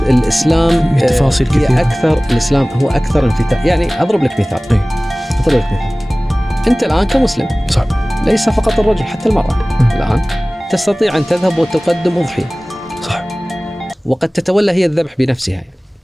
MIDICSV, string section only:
0, 0, Header, 1, 2, 480
1, 0, Start_track
1, 0, Key_signature, -1, "minor"
1, 0, Tempo, 400000
1, 1802, Time_signature, 4, 2, 24, 8
1, 16716, End_track
2, 0, Start_track
2, 0, Title_t, "String section"
2, 0, Program_c, 0, 48
2, 0, Note_on_c, 0, 50, 80
2, 0, Note_on_c, 0, 53, 74
2, 0, Note_on_c, 0, 57, 74
2, 0, Note_on_c, 0, 65, 91
2, 5595, Note_off_c, 0, 50, 0
2, 5595, Note_off_c, 0, 57, 0
2, 5642, Note_on_c, 0, 50, 80
2, 5642, Note_on_c, 0, 57, 74
2, 9435, Note_off_c, 0, 53, 0
2, 9435, Note_off_c, 0, 65, 0
2, 9483, Note_on_c, 0, 53, 74
2, 9483, Note_on_c, 0, 65, 92
2, 13274, Note_off_c, 0, 50, 0
2, 13274, Note_off_c, 0, 57, 0
2, 13284, Note_off_c, 0, 53, 0
2, 13284, Note_off_c, 0, 65, 0
2, 13324, Note_on_c, 0, 50, 73
2, 13324, Note_on_c, 0, 53, 69
2, 13324, Note_on_c, 0, 57, 71
2, 13324, Note_on_c, 0, 65, 82
2, 16716, Note_off_c, 0, 50, 0
2, 16716, Note_off_c, 0, 53, 0
2, 16716, Note_off_c, 0, 57, 0
2, 16716, Note_off_c, 0, 65, 0
2, 16716, End_track
0, 0, End_of_file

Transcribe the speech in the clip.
الإسلام في تفاصيل هي كثيرة. أكثر الإسلام هو أكثر انفتاح يعني أضرب لك مثال. اي أضرب لك مثال. أنت الآن كمسلم صح. ليس فقط الرجل حتى المرأة م. الآن تستطيع أن تذهب وتقدم أضحية صح وقد تتولى هي الذبح بنفسها يعني.